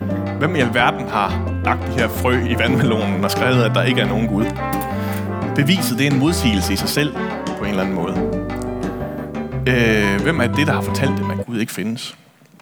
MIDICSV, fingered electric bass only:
0, 0, Header, 1, 2, 480
1, 0, Start_track
1, 0, Key_signature, 0, "major"
1, 0, Tempo, 342270
1, 383, Time_signature, 4, 2, 24, 8
1, 16041, End_track
2, 0, Start_track
2, 0, Title_t, "Fingered electric bass"
2, 0, Program_c, 0, 33
2, 0, Note_on_c, 0, 43, 73
2, 1014, Note_off_c, 0, 43, 0
2, 1096, Note_on_c, 0, 38, 85
2, 1773, Note_off_c, 0, 38, 0
2, 1812, Note_on_c, 0, 41, 84
2, 2946, Note_off_c, 0, 41, 0
2, 3019, Note_on_c, 0, 41, 90
2, 3699, Note_off_c, 0, 41, 0
2, 3752, Note_on_c, 0, 43, 77
2, 4878, Note_off_c, 0, 43, 0
2, 4950, Note_on_c, 0, 47, 81
2, 5626, Note_off_c, 0, 47, 0
2, 5669, Note_on_c, 0, 36, 77
2, 6797, Note_off_c, 0, 36, 0
2, 6886, Note_on_c, 0, 43, 86
2, 7555, Note_off_c, 0, 43, 0
2, 7600, Note_on_c, 0, 45, 86
2, 8722, Note_off_c, 0, 45, 0
2, 8798, Note_on_c, 0, 40, 87
2, 9470, Note_off_c, 0, 40, 0
2, 9518, Note_on_c, 0, 38, 84
2, 10638, Note_off_c, 0, 38, 0
2, 10705, Note_on_c, 0, 38, 86
2, 11380, Note_off_c, 0, 38, 0
2, 11436, Note_on_c, 0, 31, 72
2, 12554, Note_off_c, 0, 31, 0
2, 12626, Note_on_c, 0, 38, 93
2, 13297, Note_off_c, 0, 38, 0
2, 13345, Note_on_c, 0, 36, 76
2, 14462, Note_off_c, 0, 36, 0
2, 14532, Note_on_c, 0, 43, 89
2, 15204, Note_off_c, 0, 43, 0
2, 15246, Note_on_c, 0, 43, 89
2, 16041, Note_off_c, 0, 43, 0
2, 16041, End_track
0, 0, End_of_file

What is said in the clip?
Hvem i alverden har lagt de her frø i vandmelonen og skrevet, at der ikke er nogen Gud? Beviset, det er en modsigelse i sig selv, på en eller anden måde. Øh, hvem er det, der har fortalt dem, at Gud ikke findes?